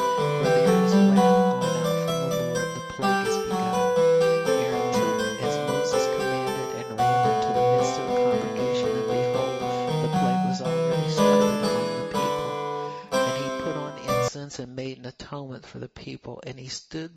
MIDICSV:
0, 0, Header, 1, 2, 480
1, 0, Start_track
1, 0, Key_signature, 1, "minor"
1, 0, Tempo, 941915
1, 1534, Time_signature, 4, 2, 24, 8
1, 1534, Tempo, 964630
1, 2494, Tempo, 1020408
1, 3454, Tempo, 1048951
1, 5374, Tempo, 969305
1, 6912, End_track
2, 0, Start_track
2, 0, Title_t, "Harpsichord"
2, 0, Program_c, 0, 6
2, 0, Note_on_c, 0, 71, 72
2, 91, Note_on_c, 0, 50, 46
2, 181, Note_off_c, 0, 71, 0
2, 207, Note_off_c, 0, 50, 0
2, 221, Note_on_c, 0, 52, 49
2, 228, Note_on_c, 0, 67, 63
2, 333, Note_on_c, 0, 54, 47
2, 334, Note_off_c, 0, 52, 0
2, 341, Note_on_c, 0, 69, 64
2, 343, Note_off_c, 0, 67, 0
2, 450, Note_off_c, 0, 54, 0
2, 465, Note_on_c, 0, 55, 49
2, 546, Note_off_c, 0, 69, 0
2, 577, Note_off_c, 0, 55, 0
2, 592, Note_on_c, 0, 54, 55
2, 595, Note_on_c, 0, 71, 72
2, 761, Note_off_c, 0, 54, 0
2, 822, Note_on_c, 0, 52, 47
2, 826, Note_on_c, 0, 72, 65
2, 828, Note_off_c, 0, 71, 0
2, 939, Note_on_c, 0, 74, 66
2, 942, Note_off_c, 0, 72, 0
2, 1058, Note_off_c, 0, 74, 0
2, 1058, Note_on_c, 0, 76, 71
2, 1177, Note_off_c, 0, 76, 0
2, 1177, Note_on_c, 0, 74, 66
2, 1296, Note_off_c, 0, 74, 0
2, 1299, Note_on_c, 0, 72, 73
2, 1336, Note_off_c, 0, 52, 0
2, 1501, Note_off_c, 0, 72, 0
2, 1539, Note_on_c, 0, 55, 52
2, 1543, Note_on_c, 0, 67, 78
2, 1654, Note_on_c, 0, 69, 68
2, 1656, Note_off_c, 0, 67, 0
2, 1707, Note_off_c, 0, 55, 0
2, 1782, Note_on_c, 0, 54, 45
2, 1889, Note_off_c, 0, 69, 0
2, 1892, Note_on_c, 0, 71, 68
2, 1949, Note_off_c, 0, 54, 0
2, 2008, Note_on_c, 0, 52, 45
2, 2095, Note_off_c, 0, 71, 0
2, 2130, Note_on_c, 0, 67, 61
2, 2183, Note_off_c, 0, 52, 0
2, 2251, Note_off_c, 0, 67, 0
2, 2252, Note_on_c, 0, 48, 44
2, 2256, Note_on_c, 0, 69, 63
2, 2367, Note_off_c, 0, 48, 0
2, 2380, Note_on_c, 0, 47, 45
2, 2461, Note_off_c, 0, 69, 0
2, 2491, Note_on_c, 0, 45, 46
2, 2492, Note_off_c, 0, 47, 0
2, 2494, Note_on_c, 0, 71, 71
2, 2610, Note_off_c, 0, 71, 0
2, 2610, Note_on_c, 0, 72, 68
2, 2660, Note_off_c, 0, 45, 0
2, 2724, Note_on_c, 0, 50, 45
2, 2810, Note_off_c, 0, 72, 0
2, 2841, Note_on_c, 0, 71, 64
2, 2896, Note_off_c, 0, 50, 0
2, 2953, Note_on_c, 0, 48, 45
2, 2959, Note_on_c, 0, 69, 62
2, 2963, Note_off_c, 0, 71, 0
2, 3083, Note_off_c, 0, 69, 0
2, 3085, Note_on_c, 0, 67, 56
2, 3207, Note_off_c, 0, 67, 0
2, 3213, Note_on_c, 0, 69, 65
2, 3309, Note_off_c, 0, 48, 0
2, 3421, Note_off_c, 0, 69, 0
2, 3455, Note_on_c, 0, 66, 65
2, 3456, Note_on_c, 0, 47, 49
2, 3571, Note_off_c, 0, 47, 0
2, 3571, Note_on_c, 0, 45, 41
2, 3689, Note_off_c, 0, 45, 0
2, 3712, Note_on_c, 0, 47, 45
2, 3821, Note_off_c, 0, 47, 0
2, 3823, Note_on_c, 0, 48, 44
2, 3937, Note_off_c, 0, 48, 0
2, 3954, Note_on_c, 0, 47, 42
2, 4063, Note_off_c, 0, 47, 0
2, 4064, Note_on_c, 0, 45, 39
2, 4176, Note_off_c, 0, 45, 0
2, 4184, Note_on_c, 0, 47, 40
2, 4296, Note_off_c, 0, 47, 0
2, 4301, Note_on_c, 0, 45, 40
2, 4414, Note_off_c, 0, 45, 0
2, 4417, Note_on_c, 0, 47, 46
2, 4532, Note_off_c, 0, 47, 0
2, 4533, Note_on_c, 0, 48, 42
2, 4650, Note_off_c, 0, 48, 0
2, 4653, Note_on_c, 0, 47, 42
2, 4683, Note_off_c, 0, 66, 0
2, 4770, Note_off_c, 0, 47, 0
2, 4779, Note_on_c, 0, 51, 42
2, 4894, Note_off_c, 0, 51, 0
2, 4895, Note_on_c, 0, 54, 42
2, 5070, Note_off_c, 0, 54, 0
2, 5133, Note_on_c, 0, 52, 43
2, 5249, Note_off_c, 0, 52, 0
2, 5254, Note_on_c, 0, 51, 41
2, 5365, Note_off_c, 0, 51, 0
2, 5370, Note_on_c, 0, 62, 41
2, 5373, Note_on_c, 0, 56, 62
2, 5374, Note_on_c, 0, 71, 90
2, 5491, Note_on_c, 0, 69, 74
2, 5496, Note_off_c, 0, 71, 0
2, 5548, Note_off_c, 0, 56, 0
2, 5598, Note_on_c, 0, 52, 55
2, 5601, Note_on_c, 0, 68, 75
2, 5614, Note_off_c, 0, 69, 0
2, 5780, Note_off_c, 0, 52, 0
2, 5851, Note_off_c, 0, 68, 0
2, 5851, Note_on_c, 0, 50, 53
2, 5856, Note_on_c, 0, 71, 75
2, 6199, Note_off_c, 0, 50, 0
2, 6264, Note_off_c, 0, 71, 0
2, 6316, Note_off_c, 0, 62, 0
2, 6336, Note_on_c, 0, 48, 57
2, 6340, Note_on_c, 0, 64, 38
2, 6344, Note_on_c, 0, 72, 85
2, 6680, Note_off_c, 0, 48, 0
2, 6812, Note_on_c, 0, 47, 57
2, 6812, Note_on_c, 0, 74, 79
2, 6818, Note_off_c, 0, 72, 0
2, 6912, Note_off_c, 0, 47, 0
2, 6912, Note_off_c, 0, 64, 0
2, 6912, Note_off_c, 0, 74, 0
2, 6912, End_track
0, 0, End_of_file